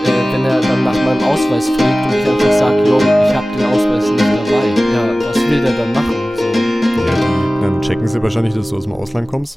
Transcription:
\new Staff \with { instrumentName = "Steel-string acoustic guitar" } { \time 4/4 \key c \minor \tempo 4 = 102 <c g c' ees' g'>8. <c' ees' g'>16 <c g c' ees' g'>8 <g c' ees' g'>8 <g c' ees' g'>16 <c' ees' g'>8 <c' ees' g'>16 <c g c' ees' g'>8 <aes c' ees' aes'>16 <aes c' ees' aes'>16 | <aes, ees aes c' ees' aes'>8. <aes c' ees' aes'>16 <aes, ees aes c' ees' aes'>8 <aes c' ees' aes'>8 <aes c' ees' aes'>16 <aes c' ees' aes'>8 <aes c' ees' aes'>16 <aes, ees aes c' ees' aes'>16 <aes c' ees' aes'>16 <aes c' ees' aes'>16 <aes c' ees' aes'>16 | <bes c' f' bes'>8. <c' f' bes'>16 <bes c' f' bes'>8 <bes c' f' bes'>8 <bes c' f' bes'>16 <c' f' bes'>8 <c' f' bes'>16 <bes c' f' bes'>8 <bes c' f' bes'>16 <c' f' bes'>16 | <c g ees' g' c''>1 | }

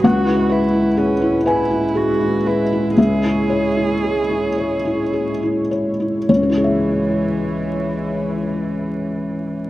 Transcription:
<<
  \new Staff \with { instrumentName = "Analog synth pad" } { \time 6/8 \key cis \minor \tempo 4. = 36 << { b'2. | cis''2. | cis''2. | } \\ { <gis e'>2.~ | <gis e'>2. | <gis e'>2. | } >> }
  \new Staff \with { instrumentName = "Cello" } { \time 6/8 \key cis \minor fis'8 e'8 cis'8 e'8 fis'8 e'8 | gis'2~ gis'16 r8. | e2. | }
  \new Staff \with { instrumentName = "Felt piano" } { \time 6/8 \key cis \minor << { fis''4. gis''4. | e''2~ e''8 r8 | <cis, cis cis' e' gis' cis'' e''>2. | } \\ { cis,16 e'16 b'16 e'16 gis'16 e'16 b'16 e'16 gis'16 e'16 b'16 e'16 | cis,16 e'16 cis''16 e'16 gis'16 e'16 cis''16 e'16 gis'16 e'16 cis''16 e'16 | r2. | } >> }
>>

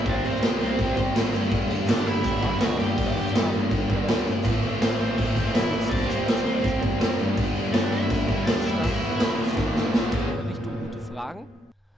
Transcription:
<<
  \new Staff \with { instrumentName = "Lead electric guitar" } { \time 4/4 \key g \major \tempo 4 = 164 <d' d''>8 <c' c''>2 r4. | r4 <d' d''>8 <e' e''>4. <fis' fis''>8 <g' g''>8~ | <g' g''>4. r2 r8 | r4 <c' c''>8 <c' c''>4. <e' e''>4 |
<d' d''>8 <c' c''>2 r4. | r4 <d' d''>8 <e' e''>4. <d' d''>8 <e' e''>8~ | <e' e''>4. r2 r8 | r1 | }
  \new Staff \with { instrumentName = "Distorted electric guitar" } { \clef bass \time 4/4 \key g \major <c g c'>4. <c g c'>4. <c g c'>8 <g, d g>8~ | <g, d g>4 <g, d g>4. <g, d g>4 <g, d g>8~ | <g, d g>4 <g, d g>4. <g, d g>4 r8 | <a, e a>4. <a, e a>4. <a, e a>4 |
<c g c'>4. <c g c'>4. <c g c'>8 <g, d g>8~ | <g, d g>4 <g, d g>4. <g, d g>4 r8 | <e, b, e>4. <e, b, e>4. <e, b, e>8 <e, b, e>8 | r1 | }
  \new Staff \with { instrumentName = "Distorted electric guitar" } { \clef bass \time 4/4 \key g \major <c g c'>4. <c g c'>4. <c g c'>8 <g, d g>8~ | <g, d g>4 <g, d g>4. <g, d g>4 <g, d g>8~ | <g, d g>4 <g, d g>4. <g, d g>4 r8 | <a, e a>4. <a, e a>4. <a, e a>4 |
<c g c'>4. <c g c'>4. <c g c'>8 <g, d g>8~ | <g, d g>4 <g, d g>4. <g, d g>4 r8 | <e, b, e>4. <e, b, e>4. <e, b, e>8 <e, b, e>8 | r1 | }
  \new Staff \with { instrumentName = "Overdriven electric guitar" } { \clef bass \time 4/4 \key g \major <c g c'>8 <c g c'>8 <c g c'>8 <c g c'>8 <c g c'>8 <c g c'>8 <c g c'>8 <g, d g>8 | <g, d g>8 <g, d g>8 <g, d g>8 <g, d g>8 <g, d g>8 <g, d g>8 <g, d g>8 <g, d g>8 | <g, d g>8 <g, d g>8 <g, d g>8 <g, d g>8 <g, d g>8 <g, d g>8 <g, d g>8 <g, d g>8 | <a, e a>8 <a, e a>8 <a, e a>8 <a, e a>8 <a, e a>8 <a, e a>8 <a, e a>8 <a, e a>8 |
<c g c'>8 <c g c'>8 <c g c'>8 <c g c'>8 <c g c'>8 <c g c'>8 <c g c'>8 <g, d g>8 | <g, d g>8 <g, d g>8 <g, d g>8 <g, d g>8 <g, d g>8 <g, d g>8 <g, d g>8 <g, d g>8 | <e, b, e>8 <e, b, e>8 <e, b, e>8 <e, b, e>8 <e, b, e>8 <e, b, e>8 <e, b, e>8 <e, b, e>8 | r1 | }
  \new Staff \with { instrumentName = "Picked electric bass" } { \clef bass \time 4/4 \key g \major c,8 c,8 c,8 c,8 c,4 a,,8 g,,8 | g,,8 g,,8 g,,8 g,,8 g,,4 d,8 g,,8 | g,,8 g,,8 g,,8 g,,8 g,,4 d,8 g,,8 | a,,8 a,,8 a,,8 a,,8 a,,4 e,8 a,,8 |
c,8 c,8 c,8 c,8 c,4 fis,,8 g,,8 | g,,8 g,,8 g,,8 g,,8 g,,4 d,8 fis,,8 | e,,8 e,,8 e,,8 e,,8 e,,4 b,,8 e,,8 | r1 | }
  \new DrumStaff \with { instrumentName = "Drums" } \drummode { \time 4/4 <cymc bd>8 cymc8 <cymc sn>8 cymc8 <cymc bd>8 <cymc bd>8 <cymc sn>8 cymc8 | <cymc bd>8 cymc8 <cymc sn>8 cymc8 <cymc bd>8 <cymc bd>8 <cymc sn>8 cymc8 | <cymc bd>8 cymc8 <cymc sn>8 cymc8 <cymc bd>8 <cymc bd>8 <cymc sn>8 cymc8 | <cymc bd>8 cymc8 <cymc sn>8 cymc8 <cymc bd>8 <cymc bd>8 <cymc sn>8 cymc8 |
<cymc bd>8 cymc8 <cymc sn>8 cymc8 <cymc bd>8 <cymc bd>8 <cymc sn>8 cymc8 | <cymc bd>8 cymc8 <cymc sn>8 cymc8 <cymc bd>8 <cymc bd>8 <cymc sn>8 cymc8 | <cymc bd>8 cymc8 <cymc sn>8 cymc8 <bd sn>8 sn8 sn8 <cymc bd>8 | r4 r4 r4 r4 | }
>>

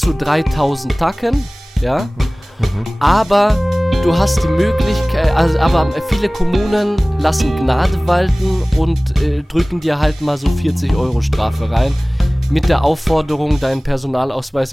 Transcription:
<<
  \new Staff \with { instrumentName = "Flugelhorn" } { \time 4/4 \key f \minor \tempo 4 = 69 g'4 r2. | c''4 c''4 bes'8 c''8 bes'8 aes'8 | g'2 r2 | r1 | }
  \new Staff \with { instrumentName = "Clean electric guitar" } { \time 4/4 \key f \minor r1 | r8 <c' f' aes'>8 r8 <c' f' aes'>8 r8 <c' f' aes'>8 r8 <c' f' aes'>8 | r8 <bes ees' g'>8 r2. | r1 | }
  \new Staff \with { instrumentName = "Clean electric guitar" } { \clef bass \time 4/4 \key f \minor ees16 r16 c16 r4. bes,16 c16 r8 bes,16 c16 r16 | r1 | r1 | f16 r16 ees16 r4 r16 f16 r16 f16 r4 r16 | }
  \new Staff \with { instrumentName = "Fingered electric bass" } { \clef bass \time 4/4 \key f \minor r1 | f,8. des,16 ees,8 bes,,8 c,8 des,16 r4 r16 | ees,8. des,16 ees,8 bes,,8 c,8 des,16 r4 r16 | f,8. des,16 ees,8 bes,,8 c,8 des,16 r4 r16 | }
  \new DrumStaff \with { instrumentName = "Drums" } \drummode { \time 4/4 <hh bd>16 hh16 <hho bd>16 hh16 <hh bd ss>16 hh16 <hho bd>8 <hh bd>16 hh16 <hh bd ss>16 hh16 <hh bd ss>16 hh16 <hho bd>16 hh16 | <hh bd>16 hh16 <hh bd>16 hh16 <hh bd ss>16 hh16 <hho bd>16 hh16 <hh bd>16 hh16 <hh bd ss>16 hh16 <hh bd ss>16 hh16 <hho bd>16 hh16 | <hh bd>16 hh16 <hh bd>8 <hh bd ss>16 hh16 <hho bd>8 <hh bd>16 hh16 <hh bd ss>8 <hh bd ss>16 hh16 <hho bd>8 | <hh bd>16 hh16 <hho bd>16 hh16 <hh bd ss>16 hh16 <hho bd>16 hh16 <hh bd>16 hh16 <hh bd ss>16 hh16 <hh bd ss>16 hh16 <hho bd>16 hh16 | }
>>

